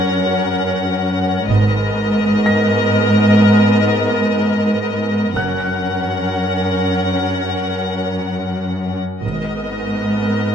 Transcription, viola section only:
0.00 1.45 C#4 medium
0.00 1.45 A#4 soft
1.48 5.32 B3 medium
1.48 5.32 A#4 medium
5.35 8.99 C#4 soft
5.35 8.99 A#4 soft
9.23 10.55 B3 soft
9.23 10.55 A#4 soft

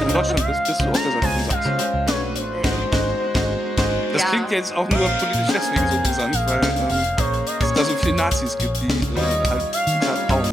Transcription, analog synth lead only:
0.00 0.34 D#5 loud
0.38 0.91 F5 loud
0.95 1.21 A#5 loud
1.24 1.36 G#5 medium
1.52 2.04 F5 medium
2.08 2.21 C#5 medium
2.37 4.59 C5 medium
4.92 5.50 F5 loud
5.49 6.07 G#5 loud
6.06 6.36 G5 loud
6.34 6.90 F5 loud
6.91 7.20 F5 medium
7.19 7.47 C#5 loud
7.47 7.60 D#5 medium
7.62 8.70 C#5 medium
9.17 9.69 D#5 medium
9.74 10.32 F5 medium
10.30 10.51 D#5 medium

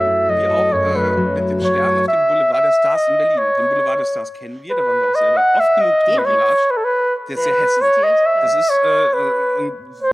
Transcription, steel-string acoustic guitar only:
0.00 0.70 F#2 medium
0.00 0.28 F#3 medium
0.00 0.94 A3 medium
0.00 0.49 A4 medium
0.07 0.70 E4 medium
0.29 1.17 F#3 medium
0.50 0.70 A4 medium
0.72 2.03 F#2 medium
0.95 2.06 A3 medium
1.17 1.60 F#3 medium
1.40 2.03 E4 medium
1.61 2.03 F#3 medium
1.85 2.04 A4 medium

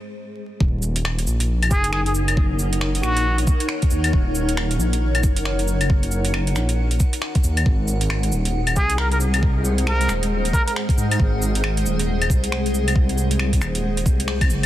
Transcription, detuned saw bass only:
0.60 1.26 D#1 loud
1.27 1.73 A#1 medium
1.71 3.02 F#1 medium
3.03 3.46 A#1 loud
3.91 4.12 D#2 medium
4.13 4.78 D#1 loud
4.79 5.25 A#1 medium
5.24 6.55 F#1 medium
6.56 6.99 A#1 medium
7.44 7.65 D#2 loud
7.66 8.31 G#1 loud
8.32 8.78 D#1 medium
8.77 10.08 C2 medium
10.09 10.52 D#1 medium
10.97 11.18 G#2 medium
11.20 11.85 G#1 loud
11.86 12.31 D#1 loud
12.30 13.61 C2 medium
13.62 14.07 D#1 medium
14.06 14.51 C2 medium
14.50 14.65 F#1 medium

